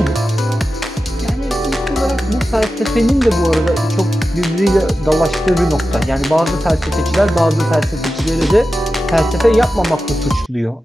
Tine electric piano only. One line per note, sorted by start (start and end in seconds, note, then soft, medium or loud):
0.00 0.13 E4 medium
0.00 0.13 F4 medium
0.00 0.13 C5 medium
0.16 0.26 E4 medium
0.16 0.26 F4 medium
0.16 0.26 D5 medium
0.38 0.54 C4 medium
0.38 0.54 G4 medium
0.38 0.54 B4 loud
1.51 1.66 F#4 medium
1.51 1.66 G4 medium
1.51 1.66 D5 medium
1.73 1.94 F#4 medium
1.73 1.94 G4 medium
1.73 1.94 D5 medium
1.96 2.06 F#4 medium
1.96 2.06 G4 medium
1.96 2.06 E5 medium
2.86 2.97 D4 medium
2.86 2.97 A4 medium
2.86 2.97 C#5 medium
3.31 3.47 E4 medium
3.31 3.47 F4 medium
3.31 3.47 C5 loud
3.54 3.74 E4 medium
3.54 3.74 F4 medium
3.54 3.74 C5 medium
3.77 3.87 E4 medium
3.77 3.87 F4 medium
3.77 3.87 D5 medium
4.67 4.77 C4 medium
4.67 4.77 G4 medium
4.67 4.77 B4 medium
5.12 5.27 F#4 medium
5.12 5.27 G4 medium
5.12 5.27 D5 loud
5.34 5.55 F#4 medium
5.34 5.55 G4 medium
5.34 5.55 D5 medium
5.57 5.67 F#4 medium
5.57 5.67 G4 medium
5.57 5.67 E5 medium
6.47 6.57 D4 medium
6.47 6.57 A4 medium
6.47 6.57 C#5 medium
6.92 7.08 E4 medium
6.92 7.08 F4 medium
6.92 7.08 C5 medium
7.15 7.35 E4 medium
7.15 7.35 F4 medium
7.15 7.35 C5 medium
7.37 7.48 E4 medium
7.37 7.48 F4 medium
7.37 7.48 D5 medium
7.60 7.75 C4 medium
7.60 7.75 G4 medium
7.60 7.75 B4 loud
8.73 8.88 F#4 medium
8.73 8.88 G4 medium
8.73 8.88 D5 medium
8.95 9.16 F#4 medium
8.95 9.16 G4 medium
8.95 9.16 D5 medium
9.18 9.28 F#4 medium
9.18 9.28 G4 medium
9.18 9.28 E5 medium
9.40 9.56 D4 loud
9.40 9.56 A4 medium
9.40 9.56 C#5 loud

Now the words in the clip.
mu? Yani ilk olarak bu felsefenin de bu arada çok birbiriyle dalaştığı bir nokta. Yani bazı felsefeciler bazı felsefecileri de felsefe yapmamakla suçluyor.